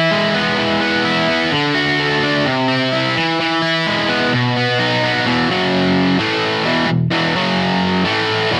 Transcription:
distorted electric guitar
Already playing: E3 E4
0.11 G#3
0.34 B3
0.58 E3
0.81 B3
1.05 E4
1.28 B3
1.52 D3
1.74 F#4
2.00 A3
2.23 D4
2.45 C3
2.68 C4
2.92 E4
3.16 E3
3.40 E3
3.62 E4
3.87 G#3
4.09 B3
4.33 B2
4.57 B3
4.79 D#4
5.03 B3
5.26 E2 B2 E3
5.50 F#2 C#3 F#3
6.19 A2 E3 A3
6.65 E2 B2 E3
6.87 E2 B2
7.11 E2 B2 E3
7.35 F#2 C#3 F#3
8.04 A2 E3 A3
8.52 E2 B2 E3

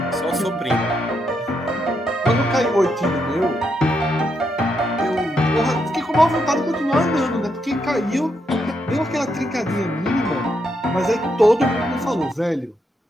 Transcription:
honky-tonk piano
Already playing: F1 F2 D5 F5
0.12 A#4 D5
0.31 F3 A#3 D4 D5 F5
0.70 A#1 A#2 D#5 G5
0.90 D5 F5
1.09 G#3 A#3 F4 C5 D#5
1.28 A#4 D5
1.48 F1 F2
1.68 C5 D#5
1.86 G#3 A#3 F4 D5 F5
2.07 C5 D#5
2.25 A#1 A#2 D5 F5
2.64 G#3 A#3 F4 A#4 D5
2.84 G#4 C5
3.03 F1 F2 A#4 D5
3.42 G#3 A#3 F4 D5 F5
3.61 G5 A#5
3.81 D#2 D#3
4.00 F5 A5
4.19 G3 A#3 D#4 D#5 G5
4.40 D5 F5
4.58 A#1 A#2 D#5 G5
4.78 D5 F5
4.98 G3 A#3 D#4 D#5 G5
5.17 D#5 F#5
5.37 D#2 D#3
5.56 F5 A5
5.75 F#3 A#3 D#4 F#5 A#5
5.95 D#5 F#5
6.14 A#1 A#2 D#5 F#5
6.34 C5 D#5
6.53 F#3 A#3 D#4 A#4 D5
6.74 C5 D#5
6.92 F1 F2 A4 C5
7.32 F3 A3 C4
7.71 C2 C3
8.10 F3 A3 C4
8.49 F2 A3
8.88 A1 A2
9.27 G1 G2
9.66 A1 A2
10.06 A#1 A#2
10.25 A5 C6
10.44 F3 A#3 D4 G5 A#5
10.64 F5 A5
10.84 F1 F2 F5 A#5
11.03 F5 A5
11.23 F3 A#3 D4 G5 A#5
11.42 F5 A5
11.61 F1 F2 D#5 G5
11.81 F5 A5
12.01 F3 C4 D#4
12.21 G5 A#5

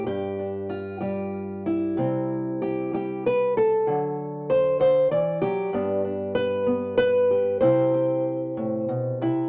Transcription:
steel-string acoustic guitar
0.06 G2 G4
0.39 D4
0.69 F4
1.01 G3 G4
1.66 E4
1.97 C3 G3 C4
2.62 G4
2.93 G3 G4
3.26 B4
3.57 A4
3.87 D3 F#3
4.50 C5
4.80 D3 C5
5.11 E3 D5
5.42 F#3 G4
5.73 G2 B3 D4
6.05 D4
6.35 B4
6.66 B3
6.98 B4
7.31 G4
7.61 C3 E4 G4 C5
7.94 G4
8.57 A2
8.89 B2
9.21 C3 E4

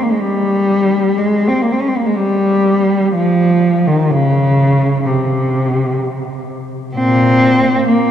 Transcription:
cello
0.03 A#3
0.11 G#3
0.20 G3
1.18 G#3
1.48 C4
1.62 A#3
1.72 C4
1.81 C#4
1.88 C4
1.97 A#3
2.06 G#3
2.16 G3
3.14 F3
3.87 D#3
4.11 C#3
5.06 C3
6.95 A#2 C4
7.89 A#3

